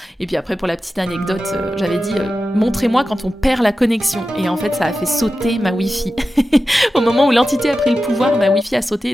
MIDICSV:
0, 0, Header, 1, 2, 480
1, 0, Start_track
1, 0, Tempo, 500000
1, 8274, End_track
2, 0, Start_track
2, 0, Title_t, "Oud"
2, 0, Program_c, 0, 24
2, 1020, Note_on_c, 0, 53, 66
2, 1327, Note_off_c, 0, 53, 0
2, 1331, Note_on_c, 0, 55, 76
2, 1787, Note_off_c, 0, 55, 0
2, 1793, Note_on_c, 0, 56, 69
2, 2022, Note_off_c, 0, 56, 0
2, 2026, Note_on_c, 0, 55, 70
2, 3198, Note_off_c, 0, 55, 0
2, 3841, Note_on_c, 0, 67, 71
2, 3964, Note_off_c, 0, 67, 0
2, 3968, Note_on_c, 0, 65, 81
2, 4110, Note_off_c, 0, 65, 0
2, 4114, Note_on_c, 0, 63, 70
2, 4243, Note_off_c, 0, 63, 0
2, 4254, Note_on_c, 0, 63, 76
2, 4414, Note_off_c, 0, 63, 0
2, 4418, Note_on_c, 0, 62, 70
2, 4530, Note_off_c, 0, 62, 0
2, 4534, Note_on_c, 0, 60, 66
2, 4650, Note_off_c, 0, 60, 0
2, 4654, Note_on_c, 0, 62, 77
2, 4755, Note_off_c, 0, 62, 0
2, 4759, Note_on_c, 0, 63, 66
2, 4864, Note_off_c, 0, 63, 0
2, 4867, Note_on_c, 0, 62, 62
2, 5000, Note_off_c, 0, 62, 0
2, 5004, Note_on_c, 0, 60, 64
2, 5103, Note_off_c, 0, 60, 0
2, 5114, Note_on_c, 0, 60, 45
2, 5188, Note_on_c, 0, 58, 64
2, 5198, Note_off_c, 0, 60, 0
2, 5984, Note_off_c, 0, 58, 0
2, 6683, Note_on_c, 0, 70, 86
2, 6809, Note_off_c, 0, 70, 0
2, 6813, Note_on_c, 0, 74, 87
2, 7122, Note_off_c, 0, 74, 0
2, 7126, Note_on_c, 0, 72, 79
2, 7284, Note_off_c, 0, 72, 0
2, 7288, Note_on_c, 0, 70, 78
2, 7418, Note_off_c, 0, 70, 0
2, 7421, Note_on_c, 0, 74, 85
2, 7540, Note_off_c, 0, 74, 0
2, 7547, Note_on_c, 0, 70, 86
2, 7642, Note_off_c, 0, 70, 0
2, 7645, Note_on_c, 0, 68, 81
2, 7762, Note_off_c, 0, 68, 0
2, 7771, Note_on_c, 0, 67, 71
2, 7872, Note_on_c, 0, 62, 80
2, 7887, Note_on_c, 0, 55, 63
2, 7900, Note_off_c, 0, 67, 0
2, 7935, Note_on_c, 0, 63, 74
2, 7947, Note_off_c, 0, 62, 0
2, 8006, Note_off_c, 0, 63, 0
2, 8010, Note_on_c, 0, 62, 83
2, 8274, Note_off_c, 0, 55, 0
2, 8274, Note_off_c, 0, 62, 0
2, 8274, End_track
0, 0, End_of_file